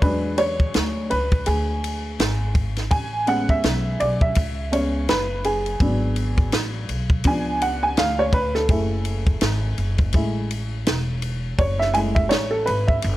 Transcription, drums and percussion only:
0.02 kick loud
0.02 ride medium
0.38 ride medium
0.60 kick medium
0.74 snare loud
0.74 hi-hat pedal medium
0.74 ride medium
1.11 ride medium
1.32 kick medium
1.32 ride soft
1.46 ride medium
1.84 ride medium
2.20 snare loud
2.20 hi-hat pedal medium
2.20 ride medium
2.55 kick loud
2.55 ride medium
2.77 snare soft
2.77 ride soft
2.91 kick loud
2.91 ride medium
3.27 ride medium
3.49 kick medium
3.49 ride soft
3.63 snare loud
3.63 hi-hat pedal medium
3.63 ride medium
4.00 ride medium
4.21 kick loud
4.35 kick loud
4.35 ride medium
4.73 ride medium
5.09 snare loud
5.09 hi-hat pedal medium
5.09 ride medium
5.44 ride medium
5.66 ride soft
5.80 kick loud
5.80 ride medium
6.16 ride medium
6.37 kick medium
6.37 ride soft
6.52 snare medium
6.52 hi-hat pedal soft
6.52 ride medium
6.89 ride medium
7.10 kick medium
7.24 kick loud
7.24 ride medium
7.62 ride medium
7.97 snare loud
7.97 hi-hat pedal soft
7.97 ride medium
8.33 kick loud
8.33 ride medium
8.55 snare soft
8.69 kick loud
8.69 ride medium
9.05 ride medium
9.26 kick medium
9.26 ride soft
9.41 snare loud
9.41 hi-hat pedal soft
9.41 ride medium
9.78 ride soft
9.98 kick medium
9.98 ride soft
10.13 kick medium
10.13 ride medium
10.51 ride medium
10.87 snare loud
10.87 hi-hat pedal soft
10.87 ride medium
11.22 ride medium
11.59 kick loud
11.59 ride medium
11.81 snare soft
11.94 ride medium
12.16 kick medium
12.16 ride soft
12.31 snare loud
12.31 hi-hat pedal medium
12.31 ride medium
12.67 ride medium
12.88 kick medium
13.02 ride medium

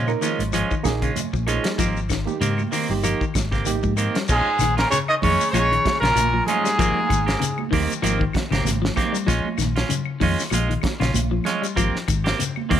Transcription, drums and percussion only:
0.07 high conga medium
0.07 claves medium
0.07 shekere soft
0.21 closed hi-hat soft
0.21 high conga medium
0.21 shekere medium
0.39 closed hi-hat soft
0.39 low conga medium
0.39 shekere soft
0.53 closed hi-hat medium
0.53 high conga soft
0.53 claves medium
0.53 shekere medium
0.71 kick medium
0.71 shekere soft
0.84 kick medium
0.84 snare medium
0.84 closed hi-hat soft
0.84 high conga medium
0.84 claves medium
0.84 shekere medium
1.02 kick medium
1.02 closed hi-hat soft
1.02 shekere soft
1.16 closed hi-hat medium
1.16 high conga medium
1.16 low conga medium
1.16 shekere medium
1.34 kick medium
1.34 shekere soft
1.47 closed hi-hat medium
1.47 claves medium
1.47 shekere medium
1.64 snare medium
1.64 closed hi-hat medium
1.64 shekere soft
1.79 kick medium
1.79 closed hi-hat medium
1.79 high conga soft
1.79 low conga medium
1.79 shekere medium
1.97 shekere soft
2.09 kick medium
2.09 snare medium
2.09 closed hi-hat soft
2.09 claves medium
2.09 shekere medium
2.27 high conga medium
2.27 shekere soft
2.42 closed hi-hat medium
2.42 shekere medium
2.58 high conga medium
2.58 claves medium
2.58 shekere soft
2.73 open hi-hat medium
2.73 high conga medium
2.73 shekere medium
2.90 low conga medium
2.90 shekere soft
3.04 closed hi-hat medium
3.04 high conga soft
3.04 claves medium
3.04 shekere medium
3.21 kick medium
3.21 shekere soft
3.34 kick medium
3.34 snare medium
3.34 closed hi-hat medium
3.34 high conga medium
3.34 claves medium
3.34 shekere medium
3.52 kick medium
3.52 snare soft
3.52 shekere soft
3.66 closed hi-hat medium
3.66 high conga medium
3.66 low conga medium
3.66 shekere medium
3.83 kick medium
3.83 high conga medium
3.83 shekere soft
3.97 closed hi-hat medium
3.97 claves medium
3.97 shekere medium
4.15 snare medium
4.15 closed hi-hat medium
4.15 shekere soft
4.28 kick loud
4.28 snare soft
4.28 crash medium
4.28 shekere medium
4.59 snare soft
4.59 closed hi-hat soft
4.59 claves medium
4.59 shekere medium
4.78 snare medium
4.78 closed hi-hat soft
4.78 shekere soft
4.92 snare soft
4.92 closed hi-hat medium
4.92 shekere medium
5.08 claves medium
5.22 kick medium
5.22 open hi-hat medium
5.22 high conga medium
5.22 low conga medium
5.22 shekere soft
5.41 shekere medium
5.54 closed hi-hat medium
5.54 high conga medium
5.54 claves medium
5.54 shekere medium
5.73 closed hi-hat soft
5.85 kick medium
5.85 snare medium
5.85 closed hi-hat medium
5.85 high conga medium
5.85 claves medium
6.03 snare medium
6.03 closed hi-hat soft
6.03 shekere soft
6.16 closed hi-hat medium
6.16 high conga medium
6.16 shekere medium
6.47 closed hi-hat medium
6.47 high conga medium
6.47 low conga medium
6.47 claves medium
6.47 shekere soft
6.65 snare soft
6.65 closed hi-hat soft
6.65 shekere medium
6.79 kick medium
6.79 closed hi-hat medium
6.79 shekere medium
6.95 high conga medium
7.10 kick medium
7.10 closed hi-hat medium
7.10 claves medium
7.10 shekere medium
7.28 snare medium
7.28 closed hi-hat soft
7.28 shekere soft
7.42 closed hi-hat medium
7.42 shekere medium
7.58 high conga medium
7.58 claves medium
7.73 kick medium
7.73 open hi-hat medium
7.73 high conga medium
7.73 low conga medium
7.73 shekere soft
7.90 closed hi-hat soft
7.90 shekere medium
8.03 closed hi-hat medium
8.03 high conga medium
8.03 claves medium
8.03 shekere medium
8.21 kick medium
8.33 kick medium
8.33 snare medium
8.33 closed hi-hat medium
8.33 high conga medium
8.33 claves medium
8.52 snare medium
8.52 closed hi-hat soft
8.52 shekere soft
8.65 snare soft
8.65 closed hi-hat medium
8.65 high conga medium
8.65 shekere medium
8.85 snare medium
8.96 kick medium
8.96 snare soft
8.96 closed hi-hat medium
8.96 high conga medium
8.96 low conga medium
8.96 claves medium
8.96 shekere soft
9.15 closed hi-hat soft
9.15 shekere medium
9.28 kick medium
9.28 snare soft
9.28 closed hi-hat medium
9.28 shekere medium
9.45 high conga medium
9.58 snare soft
9.58 closed hi-hat soft
9.58 claves medium
9.58 shekere medium
9.76 snare medium
9.76 closed hi-hat soft
9.76 shekere soft
9.90 closed hi-hat medium
9.90 low conga medium
9.90 shekere medium
10.05 claves medium
10.21 kick medium
10.21 open hi-hat medium
10.21 high conga medium
10.21 low conga medium
10.21 shekere soft
10.39 snare soft
10.39 shekere medium
10.50 closed hi-hat medium
10.50 high conga medium
10.50 claves medium
10.50 shekere medium
10.71 closed hi-hat soft
10.82 kick medium
10.82 snare medium
10.82 closed hi-hat soft
10.82 high conga medium
10.82 claves medium
11.01 snare medium
11.01 closed hi-hat soft
11.01 shekere soft
11.14 closed hi-hat medium
11.14 high conga medium
11.14 shekere medium
11.44 snare soft
11.44 closed hi-hat medium
11.44 low conga medium
11.44 claves medium
11.44 shekere soft
11.64 closed hi-hat soft
11.64 shekere medium
11.77 kick medium
11.77 closed hi-hat medium
11.77 shekere medium
11.96 snare soft
12.08 kick medium
12.08 closed hi-hat medium
12.08 claves medium
12.08 shekere medium
12.26 snare medium
12.26 closed hi-hat soft
12.26 shekere soft
12.40 closed hi-hat medium
12.40 shekere medium
12.56 high conga medium
12.56 claves medium
12.71 kick medium
12.71 open hi-hat medium
12.71 high conga medium
12.71 low conga medium
12.71 shekere soft

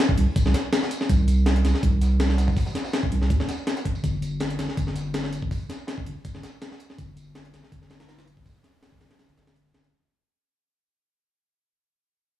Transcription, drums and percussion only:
0.09 kick loud
0.18 closed hi-hat medium
0.18 open hi-hat medium
0.36 kick loud
0.36 closed hi-hat medium
0.36 tambourine medium
0.46 snare soft
0.54 snare soft
0.54 closed hi-hat medium
0.54 tambourine medium
0.65 closed hi-hat soft
0.73 snare loud
0.73 closed hi-hat medium
0.73 tambourine medium
0.82 snare soft
0.82 snare loud
0.91 closed hi-hat medium
0.91 tambourine medium
1.01 snare soft
1.01 closed hi-hat soft
1.09 kick loud
1.09 closed hi-hat medium
1.09 tambourine medium
1.28 closed hi-hat medium
1.28 tambourine medium
1.46 snare loud
1.46 closed hi-hat medium
1.46 tambourine medium
1.56 closed hi-hat soft
1.65 snare medium
1.65 closed hi-hat medium
1.65 tambourine medium
1.74 snare soft
1.83 kick loud
1.83 closed hi-hat medium
1.83 tambourine medium
2.01 snare soft
2.01 closed hi-hat medium
2.01 tambourine medium
2.11 closed hi-hat soft
2.20 snare loud
2.20 closed hi-hat medium
2.20 tambourine medium
2.30 snare medium
2.38 snare loud
2.38 closed hi-hat medium
2.38 tambourine medium
2.47 kick medium
2.47 snare loud
2.47 tambourine medium
2.56 kick loud
2.56 snare loud
2.56 open hi-hat medium
2.56 tambourine medium
2.66 snare medium
2.66 tambourine medium
2.75 snare medium
2.75 snare loud
2.75 closed hi-hat medium
2.75 tambourine medium
2.85 snare loud
2.85 tambourine medium
2.93 snare loud
2.93 closed hi-hat medium
2.93 tambourine medium
3.03 kick medium
3.12 closed hi-hat medium
3.12 open hi-hat medium
3.22 snare soft
3.30 kick loud
3.30 closed hi-hat medium
3.30 tambourine medium
3.40 snare medium
3.49 snare soft
3.49 snare loud
3.49 closed hi-hat medium
3.49 tambourine medium
3.67 snare loud
3.67 closed hi-hat medium
3.67 tambourine medium
3.77 snare loud
3.77 closed hi-hat soft
3.77 tambourine medium
3.85 kick medium
3.85 closed hi-hat medium
3.95 tambourine medium
4.04 kick loud
4.04 closed hi-hat medium
4.04 tambourine medium
4.22 closed hi-hat medium
4.22 tambourine medium
4.40 snare loud
4.40 closed hi-hat medium
4.40 tambourine medium
4.50 closed hi-hat soft
4.59 snare medium
4.59 closed hi-hat medium
4.59 tambourine medium
4.69 snare soft
4.77 kick loud
4.77 closed hi-hat medium
4.77 tambourine medium
4.87 snare soft
4.96 snare soft
4.96 closed hi-hat medium
4.96 tambourine medium
5.07 closed hi-hat soft
5.14 snare loud
5.14 closed hi-hat medium
5.14 tambourine medium
5.24 snare medium
5.33 closed hi-hat medium
5.33 tambourine medium
5.42 kick loud
5.42 closed hi-hat soft
5.51 kick loud
5.51 open hi-hat medium
5.51 tambourine medium
5.70 snare medium
5.70 closed hi-hat medium
5.70 tambourine medium
5.87 snare loud
5.87 closed hi-hat medium
5.87 tambourine medium
5.98 kick medium
6.06 closed hi-hat medium
6.06 open hi-hat medium
6.25 kick loud
6.25 closed hi-hat medium
6.25 tambourine medium
6.35 snare soft
6.43 snare soft
6.43 closed hi-hat medium
6.43 tambourine medium
6.54 closed hi-hat soft
6.62 snare loud
6.62 closed hi-hat medium
6.62 tambourine medium
6.72 snare soft
6.72 snare loud
6.79 closed hi-hat medium
6.79 tambourine medium
6.90 snare soft
6.90 closed hi-hat soft
6.98 kick loud
6.98 closed hi-hat medium
6.98 tambourine medium
7.17 closed hi-hat medium
7.17 tambourine medium
7.35 snare loud
7.35 closed hi-hat medium
7.35 tambourine medium
7.45 closed hi-hat soft
7.54 snare medium
7.54 closed hi-hat medium
7.54 tambourine medium
7.64 snare soft
7.72 kick loud
7.72 closed hi-hat medium
7.72 tambourine medium
7.82 snare soft
7.90 snare soft
7.90 snare loud
7.90 closed hi-hat medium
7.90 tambourine medium
8.00 snare loud
8.00 closed hi-hat medium
8.08 snare loud
8.08 closed hi-hat medium
8.08 tambourine medium
8.19 snare medium
8.19 closed hi-hat medium
8.27 closed hi-hat medium
8.27 tambourine medium
8.37 kick medium
8.37 closed hi-hat soft
8.46 kick loud
8.46 open hi-hat medium
8.46 tambourine medium
8.64 snare medium
8.64 closed hi-hat medium
8.64 tambourine medium
8.83 snare loud
8.83 closed hi-hat medium
8.83 tambourine medium
8.92 kick medium
9.01 snare medium
9.01 closed hi-hat medium
9.01 open hi-hat medium
9.11 snare medium
9.11 closed hi-hat medium
9.19 snare medium
9.19 closed hi-hat medium
9.19 tambourine medium
9.29 closed hi-hat soft
9.38 snare soft
9.38 closed hi-hat medium
9.47 snare medium
9.47 closed hi-hat medium
9.56 closed hi-hat medium
9.66 open hi-hat medium
9.74 snare medium
9.74 closed hi-hat medium
9.74 tambourine medium
9.84 closed hi-hat soft

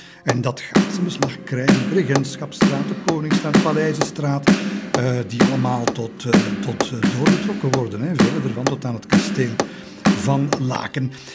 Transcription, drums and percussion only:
0.29 kick loud
0.76 kick loud
0.76 snare loud
1.23 kick loud
1.69 kick loud
1.69 snare loud
2.15 kick loud
2.62 kick loud
2.62 snare loud
3.08 kick loud
3.32 snare medium
3.55 kick loud
3.55 snare loud
4.01 kick loud
4.48 kick loud
4.48 snare loud
4.94 kick loud
5.41 kick loud
5.41 snare loud
5.88 kick loud
6.34 kick loud
6.34 snare loud
6.81 kick loud
7.04 snare medium
7.27 kick loud
7.27 snare loud
7.74 kick loud
8.20 kick loud
8.20 snare loud
8.67 kick loud
9.13 kick loud
9.13 snare loud
9.60 kick loud
10.06 kick loud
10.06 snare loud
10.53 kick loud

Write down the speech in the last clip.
En dat gaat zijn beslag krijgen. De Regentschapstraat, de Koningsstraat, de Paleizenstraat, uh, die allemaal tot, uh, tot doorgetrokken worden. Hè. Vele ervan tot aan het kasteel van Laken.